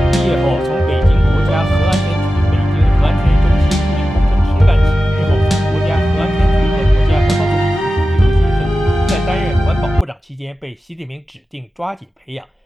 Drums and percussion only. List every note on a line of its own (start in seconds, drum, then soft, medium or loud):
0.13 snare loud
0.79 floor tom medium
1.02 kick loud
1.02 floor tom medium
1.69 floor tom medium
1.93 snare loud
2.36 floor tom medium
2.81 kick medium
2.81 floor tom medium
3.26 kick medium
3.48 floor tom medium
3.71 snare loud
4.16 kick medium
4.38 floor tom medium
4.60 kick loud
4.60 floor tom loud
5.28 floor tom medium
5.51 snare loud
5.94 floor tom medium
6.39 kick medium
6.39 floor tom medium
6.84 kick medium
7.06 floor tom medium
7.30 snare loud
7.96 floor tom medium
8.19 kick loud
8.19 floor tom loud
8.86 floor tom medium
9.09 snare loud
9.52 floor tom medium
9.98 kick medium